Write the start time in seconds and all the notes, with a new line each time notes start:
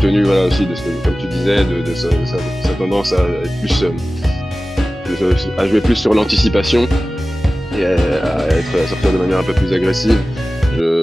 Already playing: B2 D#5
0.00 B1 B2 D#3 G#3 D#4 F#4 G#4
0.24 B1 G#3 C#4 D#4 F#4, clap, open hi-hat
0.38 D#4
0.50 B2 D#3 G#3 D#4 F#4 G#4 C#5, kick, snare, clap, closed hi-hat
0.78 B1 G#3 D#4 F#4, open hi-hat
1.04 B1 D#3 G#3 D#4 G#4 B4, kick, closed hi-hat
1.08 F#4
1.31 B1 G#3 B3 D#4 F#4, open hi-hat
1.57 B1 B2 D#3 G#3 D#4 F#4 G#4, kick, snare, clap, closed hi-hat
1.84 A#1 G#3 B3 D#4 F#4, open hi-hat
2.10 B1 B2 D#3 G#3 D#4 F#4 G#4 D#5, kick, closed hi-hat
2.37 B1 G#3 D#4 F#4, clap, open hi-hat
2.64 B2 D#3 G#3 D#4 F#4 G#4, kick, snare, clap, closed hi-hat
2.91 B1 G#3 D#4 F#4, open hi-hat
3.17 B1 D#3 G#3 D#4 G#4, kick, closed hi-hat
3.21 F#4
3.44 B1 B3 D#4 F#4, open hi-hat
3.48 G#3
3.70 B1 B2 D#3 G#3 D#4 F#4 G#4, kick, snare, clap, closed hi-hat
3.97 E1 B3 D#4 F#4, open hi-hat
4.02 G#3
4.23 F#1 F#2 F#3 C#4 E4 F#4 D#5, kick, closed hi-hat
4.27 B4
4.51 F#1 C#4 E4 B4, clap, open hi-hat
4.55 C#4
4.77 F#3 C#4 F#4 C#5, kick, snare, clap, closed hi-hat
4.81 E4 B4
5.04 F#1 C#4 E4 B4, open hi-hat
5.31 F#1 F#3 C#4 E4 F#4 B4, kick, closed hi-hat
5.57 F#1 B3 E4, open hi-hat
5.61 C#4
5.84 F#1 F#3 C#4 E4 F#4 B4, kick, snare, clap, closed hi-hat
6.11 C#2 B3 C#4 E4 A#4, open hi-hat
6.37 D#2 D#3 A#3 C#4 G4 A#4, kick, closed hi-hat
6.64 D#2 C#4 G4 A#4, clap, open hi-hat
6.91 D#3 A#3 C#4 G4 A#4, kick, snare, clap, closed hi-hat
7.17 D#2 C#4 G4 A#4, open hi-hat
7.44 F#1 F#2 F#3 C#4 E4 A#4, kick, snare
7.71 F#1 A#3 C#4 E4, snare
7.98 F#1 F#3 C#4 E4 F#4 A#4, kick, snare, clap
8.11 snare
8.24 A#1 A#3 C#4 E4 A#4, snare
8.37 snare
8.49 B1 B2 D#3 F#3 B3 D#4 G#4 D#5 D#6, kick, crash
8.76 B1 B3 D#4 G#4, clap, open hi-hat
8.81 F#3
9.03 B1 B2 D#3 F#3 B3 D#4 G#4, kick, snare, clap, hi-hat pedal, ride
9.29 B1 D#4 G#4 B4 B5, open hi-hat
9.33 F#3
9.56 B1 F#3 B3 D#4, kick, hi-hat pedal, ride
9.60 G#4
9.83 A#1 F#3 B3 D#4 G#4, open hi-hat
10.09 B2 D#3 F#3 B3 C#4 D#4 G#4 B4 B5, kick, snare, clap, hi-hat pedal, ride
10.22 D#4
10.35 A#1 F#3 B3 D#4 G#4 C#5 C#6, open hi-hat
10.62 B1 B2 D#3 F#3 B3 D#4 G#4 B4 B5, kick, hi-hat pedal, ride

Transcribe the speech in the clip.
tenu voilà aussi de ce que, comme tu disais, de, de sa, sa, tendance à être plus à jouer plus sur l'anticipation et à, à, être à sortir de manière un peu plus agressive je,